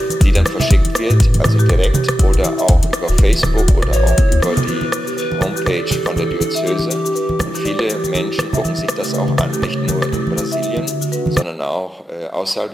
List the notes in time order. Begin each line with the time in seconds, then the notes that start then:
0.10 G4, closed hi-hat, muted conga, shaker
0.20 E4, kick, closed hi-hat, high conga, shaker
0.35 E2, closed hi-hat
0.45 E4, cross-stick, muted conga, shaker
0.60 E5, low conga, shaker
0.70 A1 E4, kick, closed hi-hat, high conga, shaker
0.85 closed hi-hat, muted conga
0.95 cross-stick, shaker
1.10 A2 G4, shaker
1.20 B4, kick, closed hi-hat, shaker
1.34 closed hi-hat, muted conga, high conga
1.44 A2 E4, cross-stick, mid tom, high conga, low conga, shaker
1.59 G4, shaker
1.69 C#5, kick, cross-stick, closed hi-hat, muted conga, low conga, shaker
1.84 G1, closed hi-hat
1.94 G4, mid tom, high conga, low conga, shaker
2.08 G4, cross-stick, closed hi-hat, mid tom, muted conga, shaker
2.19 E4, kick, closed hi-hat, low conga, shaker
2.33 A1, closed hi-hat, high conga
2.44 E4, muted conga, shaker
2.58 E5, shaker
2.68 D2 E4, kick, closed hi-hat, high conga, shaker
2.83 closed hi-hat, muted conga
2.93 cross-stick, shaker
3.08 D1 F#4, shaker
3.18 B4, kick, closed hi-hat, shaker
3.32 closed hi-hat, muted conga, high conga
3.43 D1 E4, cross-stick, mid tom, high conga, low conga, shaker
3.57 F#4, shaker
3.68 D5, kick, closed hi-hat, muted conga, shaker
3.82 A1, cross-stick, closed hi-hat, mid tom
3.93 B4 C#5, shaker
4.07 E5, closed hi-hat, muted conga, shaker
4.17 E4, kick, closed hi-hat, high tom, high conga, shaker
4.32 D2, closed hi-hat, high tom
4.42 B3 A4, cross-stick, mid tom, muted conga, high conga, shaker
4.57 F#4, closed hi-hat, mid tom, low conga, shaker
4.67 E3 D4 E4 G4 B4, high conga, shaker
4.81 muted conga
4.92 cross-stick, shaker
5.06 G4, shaker
5.17 B4, shaker
5.31 muted conga
5.41 E4, cross-stick, high conga, low conga, shaker
5.56 G4, shaker
5.66 A4 D5, cross-stick, muted conga, low conga, shaker
5.91 G4, high conga, low conga, shaker
6.05 cross-stick, muted conga, shaker
6.16 E4, low conga, shaker
6.31 high conga
6.41 E4, muted conga, high conga, shaker
6.55 E5, shaker
6.65 E4 G4, shaker
6.79 muted conga
6.90 G4, shaker
7.05 G4, shaker
7.15 B4, shaker
7.29 muted conga, high conga
7.39 E4, cross-stick, high conga, low conga, shaker
7.55 G4, shaker
7.65 D5, muted conga, shaker
7.79 cross-stick
7.90 G4, shaker
8.04 G4, muted conga, shaker
8.15 E4, high conga, shaker
8.38 E4, cross-stick, muted conga, high conga, shaker
8.53 E5, low conga, shaker
8.64 C#3 A3 E4, high conga, shaker
8.78 muted conga
8.88 cross-stick, shaker
9.03 G4, shaker
9.14 B4, shaker
9.28 muted conga
9.38 E4, cross-stick, high conga, low conga, shaker
9.53 G4, shaker
9.62 C#5, cross-stick, muted conga, low conga, shaker
9.88 G4, high conga, low conga, shaker
10.02 cross-stick, muted conga, shaker
10.13 E4, low conga, shaker
10.27 high conga
10.37 E4, muted conga, high conga, shaker
10.52 E5, shaker
10.62 D3 E4 F#4, shaker
10.77 muted conga
10.88 shaker
11.01 F#4, shaker
11.12 B4, shaker
11.26 muted conga, high conga
11.36 E4, cross-stick, high conga, low conga, shaker